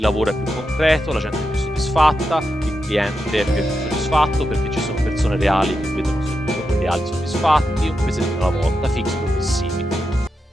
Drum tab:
CC |----------------|----------------|x---------------|----------------|
HH |x-x-x-x-x-x-x-x-|x-x-x-x-x-x-----|--x-x-x-x-x-x-x-|x-x-x-x-x-x-x-x-|
SD |----o-------o---|----o-------oooo|----o-------o---|----o-------o---|
BD |o-----o-o-o---o-|o-o-----o-------|o-----o-o-o---o-|o-o-----o-----o-|

CC |----------------|----------------|
HH |x-x-x-x-x-x-x-x-|x-x-x-x-x-x-x-o-|
SD |----o-------o---|----o-------o---|
BD |------o-o-o---o-|o-o---o-o-----o-|